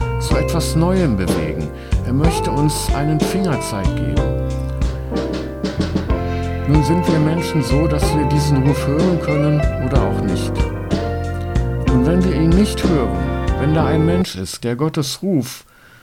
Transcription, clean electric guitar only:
0.01 A#4
0.34 C5
2.27 A4
2.91 F4
3.54 E4
3.87 D4
4.19 C4
6.10 F4
6.74 A4
7.37 A#4
7.70 C5
8.02 A4
8.65 C5
9.28 D5
9.59 E5
9.95 G4
10.41 F4
10.57 A#4
10.91 F4

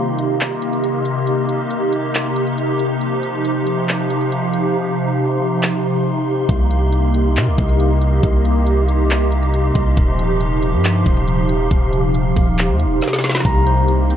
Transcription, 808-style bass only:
6.49 C2
7.36 C3
7.47 C2
7.58 C2
8.23 C2
9.76 C2
9.97 D#1
10.73 G2
11.06 D#1
11.71 D#1
12.36 D#1
12.69 D#2
12.85 D#1
13.45 C2

